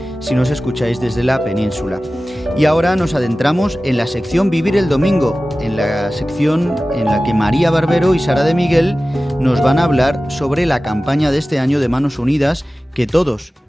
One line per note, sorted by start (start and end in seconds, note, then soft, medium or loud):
0.00 0.29 F#3 soft
0.00 0.28 A3 soft
0.00 0.30 F#4 soft
0.00 0.30 A4 soft
0.00 0.27 E5 medium
0.27 2.46 B1 soft
0.27 1.39 D5 medium
0.65 1.24 F#3 soft
1.01 1.61 F#4 soft
1.37 1.98 B4 soft
1.37 2.48 E5 medium
1.76 2.35 F#4 soft
2.12 2.71 B3 soft
2.46 3.07 F#2 soft
2.46 4.31 D5 medium
2.84 3.43 F#3 soft
3.23 3.82 F#4 soft
3.59 4.18 B4 soft
3.95 4.54 F#4 soft
4.31 4.68 B3 soft
4.67 7.07 B1 soft
5.02 5.66 D3 soft
5.02 5.80 C#5 medium
5.42 6.06 G#4 soft
5.78 6.48 B4 soft
5.78 6.70 D5 medium
6.22 6.94 D4 soft
6.66 7.11 G#4 soft
6.66 6.81 E5 soft
6.80 6.91 D5 soft
6.90 7.01 C#5 medium
7.00 7.11 D5 soft
7.07 8.26 C#2 soft
7.07 7.89 G#5 medium
7.50 8.14 C#3 soft
7.88 8.26 A3 soft
7.88 8.26 F#4 soft
7.88 8.29 F#5 medium
8.29 9.54 C#2 soft
8.29 9.55 F5 medium
8.73 9.41 C#3 soft
9.14 9.54 B3 soft
9.14 9.55 G#4 soft
9.53 12.39 F#2 soft
9.53 12.39 C#3 soft
9.53 12.39 A3 soft
9.53 10.87 F5 medium
9.57 12.39 A4 soft
10.85 12.39 F#5 soft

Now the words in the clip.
si nos escucháis desde la península. Y ahora nos adentramos en la sección Vivir el Domingo, en la sección en la que María Barbero y Sara de Miguel nos van a hablar sobre la campaña de este año de Manos Unidas que todos